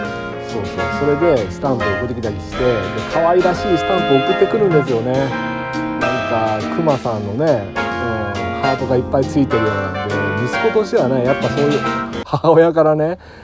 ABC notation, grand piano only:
X:1
M:4/4
L:1/8
Q:"Swing" 1/4=137
K:Fm
V:1 name="Grand piano"
z6 z [F,A,CEG] | z6 z [F,A,CEG] | z3 [F,A,CEG] z3 [=E,B,C_EB] | z3 [=E,B,C^DG] z4 |
z3 [F,B,CDA] z4 | [F,A,CEG]3 z4 z | z2 [G,B,DFG]2 z3 [F,A,CEB] |]